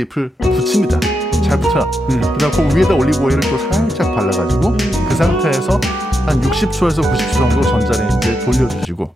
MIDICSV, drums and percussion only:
0, 0, Header, 1, 2, 480
1, 0, Start_track
1, 0, Tempo, 600000
1, 340, Time_signature, 4, 2, 24, 8
1, 7081, End_track
2, 0, Start_track
2, 0, Title_t, "Drums"
2, 341, Note_on_c, 9, 36, 94
2, 346, Note_on_c, 9, 82, 41
2, 421, Note_off_c, 9, 36, 0
2, 426, Note_off_c, 9, 82, 0
2, 486, Note_on_c, 9, 82, 20
2, 566, Note_off_c, 9, 82, 0
2, 584, Note_on_c, 9, 82, 74
2, 664, Note_off_c, 9, 82, 0
2, 723, Note_on_c, 9, 82, 30
2, 803, Note_off_c, 9, 82, 0
2, 817, Note_on_c, 9, 38, 80
2, 821, Note_on_c, 9, 36, 99
2, 823, Note_on_c, 9, 82, 42
2, 897, Note_off_c, 9, 38, 0
2, 901, Note_off_c, 9, 36, 0
2, 903, Note_off_c, 9, 82, 0
2, 964, Note_on_c, 9, 82, 21
2, 1044, Note_off_c, 9, 82, 0
2, 1064, Note_on_c, 9, 82, 69
2, 1144, Note_off_c, 9, 82, 0
2, 1192, Note_on_c, 9, 63, 82
2, 1204, Note_on_c, 9, 82, 32
2, 1272, Note_off_c, 9, 63, 0
2, 1284, Note_off_c, 9, 82, 0
2, 1299, Note_on_c, 9, 36, 87
2, 1306, Note_on_c, 9, 82, 37
2, 1379, Note_off_c, 9, 36, 0
2, 1386, Note_off_c, 9, 82, 0
2, 1443, Note_on_c, 9, 82, 21
2, 1523, Note_off_c, 9, 82, 0
2, 1543, Note_on_c, 9, 82, 67
2, 1623, Note_off_c, 9, 82, 0
2, 1675, Note_on_c, 9, 63, 60
2, 1682, Note_on_c, 9, 82, 32
2, 1755, Note_off_c, 9, 63, 0
2, 1762, Note_off_c, 9, 82, 0
2, 1780, Note_on_c, 9, 36, 94
2, 1784, Note_on_c, 9, 82, 39
2, 1860, Note_off_c, 9, 36, 0
2, 1864, Note_off_c, 9, 82, 0
2, 1918, Note_on_c, 9, 38, 71
2, 1923, Note_on_c, 9, 82, 20
2, 1998, Note_off_c, 9, 38, 0
2, 2003, Note_off_c, 9, 82, 0
2, 2023, Note_on_c, 9, 82, 74
2, 2103, Note_off_c, 9, 82, 0
2, 2158, Note_on_c, 9, 64, 87
2, 2163, Note_on_c, 9, 82, 32
2, 2238, Note_off_c, 9, 64, 0
2, 2243, Note_off_c, 9, 82, 0
2, 2259, Note_on_c, 9, 36, 102
2, 2261, Note_on_c, 9, 82, 42
2, 2339, Note_off_c, 9, 36, 0
2, 2341, Note_off_c, 9, 82, 0
2, 2401, Note_on_c, 9, 82, 20
2, 2481, Note_off_c, 9, 82, 0
2, 2503, Note_on_c, 9, 82, 80
2, 2583, Note_off_c, 9, 82, 0
2, 2644, Note_on_c, 9, 82, 31
2, 2724, Note_off_c, 9, 82, 0
2, 2738, Note_on_c, 9, 38, 77
2, 2739, Note_on_c, 9, 36, 101
2, 2743, Note_on_c, 9, 82, 46
2, 2818, Note_off_c, 9, 38, 0
2, 2819, Note_off_c, 9, 36, 0
2, 2823, Note_off_c, 9, 82, 0
2, 2884, Note_on_c, 9, 82, 21
2, 2964, Note_off_c, 9, 82, 0
2, 2983, Note_on_c, 9, 82, 73
2, 3063, Note_off_c, 9, 82, 0
2, 3119, Note_on_c, 9, 82, 35
2, 3120, Note_on_c, 9, 63, 80
2, 3199, Note_off_c, 9, 82, 0
2, 3200, Note_off_c, 9, 63, 0
2, 3219, Note_on_c, 9, 36, 96
2, 3223, Note_on_c, 9, 82, 40
2, 3299, Note_off_c, 9, 36, 0
2, 3303, Note_off_c, 9, 82, 0
2, 3360, Note_on_c, 9, 82, 20
2, 3440, Note_off_c, 9, 82, 0
2, 3460, Note_on_c, 9, 82, 67
2, 3540, Note_off_c, 9, 82, 0
2, 3595, Note_on_c, 9, 63, 67
2, 3600, Note_on_c, 9, 82, 34
2, 3675, Note_off_c, 9, 63, 0
2, 3680, Note_off_c, 9, 82, 0
2, 3699, Note_on_c, 9, 36, 91
2, 3702, Note_on_c, 9, 82, 43
2, 3779, Note_off_c, 9, 36, 0
2, 3782, Note_off_c, 9, 82, 0
2, 3834, Note_on_c, 9, 38, 72
2, 3840, Note_on_c, 9, 82, 20
2, 3914, Note_off_c, 9, 38, 0
2, 3920, Note_off_c, 9, 82, 0
2, 3943, Note_on_c, 9, 82, 69
2, 4023, Note_off_c, 9, 82, 0
2, 4082, Note_on_c, 9, 64, 94
2, 4082, Note_on_c, 9, 82, 35
2, 4162, Note_off_c, 9, 64, 0
2, 4162, Note_off_c, 9, 82, 0
2, 4180, Note_on_c, 9, 36, 97
2, 4182, Note_on_c, 9, 82, 40
2, 4260, Note_off_c, 9, 36, 0
2, 4262, Note_off_c, 9, 82, 0
2, 4324, Note_on_c, 9, 82, 21
2, 4404, Note_off_c, 9, 82, 0
2, 4425, Note_on_c, 9, 82, 78
2, 4505, Note_off_c, 9, 82, 0
2, 4565, Note_on_c, 9, 82, 33
2, 4645, Note_off_c, 9, 82, 0
2, 4660, Note_on_c, 9, 38, 73
2, 4661, Note_on_c, 9, 36, 99
2, 4665, Note_on_c, 9, 82, 45
2, 4740, Note_off_c, 9, 38, 0
2, 4741, Note_off_c, 9, 36, 0
2, 4745, Note_off_c, 9, 82, 0
2, 4801, Note_on_c, 9, 82, 23
2, 4881, Note_off_c, 9, 82, 0
2, 4905, Note_on_c, 9, 82, 73
2, 4985, Note_off_c, 9, 82, 0
2, 5038, Note_on_c, 9, 63, 89
2, 5042, Note_on_c, 9, 82, 35
2, 5118, Note_off_c, 9, 63, 0
2, 5122, Note_off_c, 9, 82, 0
2, 5142, Note_on_c, 9, 36, 94
2, 5144, Note_on_c, 9, 82, 43
2, 5222, Note_off_c, 9, 36, 0
2, 5224, Note_off_c, 9, 82, 0
2, 5281, Note_on_c, 9, 82, 20
2, 5361, Note_off_c, 9, 82, 0
2, 5383, Note_on_c, 9, 82, 70
2, 5463, Note_off_c, 9, 82, 0
2, 5519, Note_on_c, 9, 82, 35
2, 5520, Note_on_c, 9, 63, 65
2, 5599, Note_off_c, 9, 82, 0
2, 5600, Note_off_c, 9, 63, 0
2, 5621, Note_on_c, 9, 82, 43
2, 5623, Note_on_c, 9, 36, 100
2, 5701, Note_off_c, 9, 82, 0
2, 5703, Note_off_c, 9, 36, 0
2, 5755, Note_on_c, 9, 38, 65
2, 5761, Note_on_c, 9, 82, 20
2, 5835, Note_off_c, 9, 38, 0
2, 5841, Note_off_c, 9, 82, 0
2, 5862, Note_on_c, 9, 82, 74
2, 5942, Note_off_c, 9, 82, 0
2, 6002, Note_on_c, 9, 64, 87
2, 6003, Note_on_c, 9, 82, 32
2, 6082, Note_off_c, 9, 64, 0
2, 6083, Note_off_c, 9, 82, 0
2, 6103, Note_on_c, 9, 82, 43
2, 6104, Note_on_c, 9, 36, 103
2, 6183, Note_off_c, 9, 82, 0
2, 6184, Note_off_c, 9, 36, 0
2, 6244, Note_on_c, 9, 82, 20
2, 6324, Note_off_c, 9, 82, 0
2, 6345, Note_on_c, 9, 82, 78
2, 6425, Note_off_c, 9, 82, 0
2, 6483, Note_on_c, 9, 82, 31
2, 6563, Note_off_c, 9, 82, 0
2, 6577, Note_on_c, 9, 38, 72
2, 6582, Note_on_c, 9, 82, 45
2, 6585, Note_on_c, 9, 36, 91
2, 6657, Note_off_c, 9, 38, 0
2, 6662, Note_off_c, 9, 82, 0
2, 6665, Note_off_c, 9, 36, 0
2, 6722, Note_on_c, 9, 82, 21
2, 6802, Note_off_c, 9, 82, 0
2, 6823, Note_on_c, 9, 82, 75
2, 6903, Note_off_c, 9, 82, 0
2, 6959, Note_on_c, 9, 63, 89
2, 6961, Note_on_c, 9, 82, 33
2, 7039, Note_off_c, 9, 63, 0
2, 7041, Note_off_c, 9, 82, 0
2, 7081, End_track
0, 0, End_of_file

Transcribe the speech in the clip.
잎을 붙입니다. 그럼 잘 음. 붙어요. 음. 그다음 그 위에다 올리브 오일을 또 살짝 발라가지고 음. 그 상태에서 한 60초에서 90초 정도 전자레인지에 돌려주시고